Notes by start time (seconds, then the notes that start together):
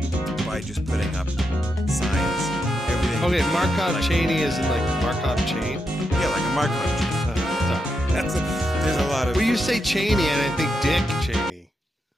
Already playing: D#2
0.02 closed hi-hat, high conga, shekere
0.12 G#1 D#3 F3 G#3 A#3 C4 D#4 F#4, kick, closed hi-hat, low conga, shekere
0.28 D#3, snare
0.38 D#3 G#3 C4 F#4, snare, closed hi-hat, high conga, shekere
0.51 G#1 F#3, closed hi-hat, high conga, shekere
0.62 closed hi-hat, shekere
0.76 D#3, kick, closed hi-hat
0.88 D#2 D#3 G#3 A#3 C4 D#4 F#4, open hi-hat, high conga, shekere
1.02 D#3, kick, snare
1.13 C2, closed hi-hat, shekere
1.27 F3, shekere
1.37 D#3 G#3 C4 F#4 F5, kick, snare, closed hi-hat, high conga, shekere
1.51 D#2 F#3 G#3 A#3 C4 D#4 F#4, shekere
1.63 F#5, closed hi-hat, shekere
1.77 G#3, closed hi-hat
1.87 C2 D#3 G#3 C4 F#4 G#5, open hi-hat, high tom, low conga, shekere
2.01 F#3, snare, closed hi-hat, high conga, shekere
2.12 A#1 C#3 G#3 C4 C#4 F4, kick, snare, closed hi-hat, crash, shekere
2.16 F3 A#4
2.26 G#1, closed hi-hat, shekere
2.38 D#3 G#3 C#4 F4, snare, closed hi-hat, shekere
2.52 C#4 F4, snare, shekere
2.62 A#2 C#3 F3, closed hi-hat, shekere
2.66 G#4
2.74 G#3 C4 C#4 F4, muted fingered electric bass stroke
2.78 shekere
2.87 A#1 F3 G#3 C#4 F4, kick, closed hi-hat, shekere
3.01 A#2, kick, snare, closed hi-hat, shekere
3.13 D#3 F3 G#4, closed hi-hat, shekere
3.27 kick, snare, closed hi-hat, shekere
3.37 F3 G#3 C#4 F4 A#4, kick, snare, closed hi-hat, shekere
3.49 G#3 C4 C#4 D#4, snare, closed hi-hat, shekere
3.62 F2 C#3 G#3 C#4 F4, closed hi-hat, shekere
3.77 closed hi-hat, shekere
3.87 C#3 G#3 C#4 F4, muted fingered electric bass stroke, open hi-hat, shekere
4.01 C#2, shekere
4.11 G#1 D#3 F3 G#3 A#3 C4 D#4 F#4, kick, closed hi-hat, shekere
4.25 G#1 D#3, snare, shekere
4.36 D#3 G#3 C4 F#4, snare, closed hi-hat, shekere
4.49 G#1 F#3 G#3 C4 F#4, closed hi-hat, shekere
4.61 D#2 A#3, snare, closed hi-hat, shekere
4.74 D#3 G#3 A#3 C4 D#4 F#4, shekere
4.87 D#3 G#3 C4 F#4, kick, closed hi-hat, shekere
5.00 D#3 A#3, kick, snare, closed hi-hat, shekere
5.12 G#3, closed hi-hat, shekere
5.26 F3, muted fingered electric bass stroke, kick, shekere
5.36 G#1 D#3 G#3 A#3 C4 F#4, kick, snare, closed hi-hat, shekere
5.50 F#3 A#3 C4 D#4 F#4, snare, shekere
5.61 G#1 G#3, closed hi-hat, shekere
5.76 F3, shekere
5.86 G#1 D#3 G#3 C4 F#4, open hi-hat, shekere
6.00 F#3, snare, closed hi-hat, shekere
6.10 A#1 C#3 F3 G#3 C4 C#4 F4 A#4, muted clean electric guitar stroke, kick, snare, closed hi-hat, shekere
6.25 G#1, closed hi-hat, shekere
6.35 D#3 G#3 C#4 F4, snare, closed hi-hat, shekere
6.52 shekere
6.61 A#2 C#3 F3 G#4, snare, closed hi-hat, shekere
6.73 G#3 C4 C#4 F4, muted fingered electric bass stroke, shekere
6.85 A#1 F3 G#3 C#4 F4, kick, snare, closed hi-hat, shekere
7.00 A#2, kick, snare, closed hi-hat, shekere
7.10 D#3 F3 G#4, closed hi-hat, shekere
7.24 kick, closed hi-hat, shekere
7.34 F3 G#3 C#4 F4 A#4, kick, snare, closed hi-hat, shekere
7.39 F3
7.49 G#3 C4 C#4 G#4, snare, closed hi-hat, shekere
7.60 F2 C#3 G#3 C#4 F4, closed hi-hat, shekere
7.74 snare, closed hi-hat, shekere
7.85 C#3 G#3 C#4 F4, muted fingered electric bass stroke, open hi-hat, shekere
7.89 C#3
7.98 C#2, shekere
8.09 G#1 F3 G#3 A#3 C4 D#4 F#4, muted clean electric guitar stroke, kick, closed hi-hat, shekere
8.14 D#3
8.24 G#1 D#3, shekere
8.35 D#3 G#3 C4 F#4, kick, snare, closed hi-hat, shekere
8.48 G#1 F#3 G#3 C4 F#4, closed hi-hat, shekere
8.60 D#2, closed hi-hat, shekere
8.74 D#3 A#3 C4 D#4 F4, shekere
8.84 D#3 G#3 C4 F#4, kick, closed hi-hat, shekere
8.98 D#3, kick, snare, closed hi-hat, shekere
9.09 closed hi-hat, shekere
9.23 F3, muted fingered electric bass stroke, kick, shekere
9.34 G#1 D#3 C4 F#4, kick, snare, closed hi-hat, shekere
9.48 F#3 A#3 C4 D#4 F#4, shekere
9.59 G#1 D#3 G#3 C4 F#4, closed hi-hat, shekere
9.74 F3, snare, shekere
9.84 G#1 D#3 G#3 C4 F#4, closed hi-hat, shekere
9.99 F#3, snare, closed hi-hat, shekere
10.08 A#1 C#3 F3 G#3 C4 C#4 F4 A#4, muted clean electric guitar stroke, kick, snare, closed hi-hat, shekere
10.22 G#1, closed hi-hat, shekere
10.34 D#3 G#3 C#4 F4, closed hi-hat, shekere
10.47 shekere
10.57 A#2 C#3 F3 G#4, closed hi-hat, shekere
10.72 G#3 C4 C#4 G#4, muted fingered electric bass stroke, shekere
10.83 A#1 F3 G#3 C#4 F4, kick, closed hi-hat, shekere
10.97 A#2, kick, snare, closed hi-hat, shekere
11.08 D#3 F3 G#4, closed hi-hat, shekere
11.22 kick, closed hi-hat, shekere
11.33 F3 G#3 C#4 F4 A#4, kick, snare, closed hi-hat, shekere
11.44 G#3 C4 C#4 F4